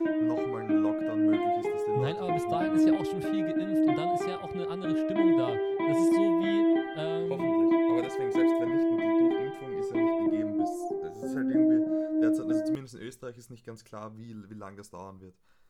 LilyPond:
\new Staff \with { instrumentName = "Clean electric guitar" } { \time 4/4 \key aes \major \tempo 4 = 94 ees'8 g'8 ees'8 ees'8 f'8 aes'4 f'8 | ees'8 g'8 ees'8 ees'8 f'8 g'4 ees'8 | e'8 g'8 e'8 e'8 e'8 g'4 e'8 | e'8 g'8 e'8 e'8 e'8 g'4 e'8 |
ees'8 f'8 g'8 c'8 ees'8 ees'4 ees'8 | }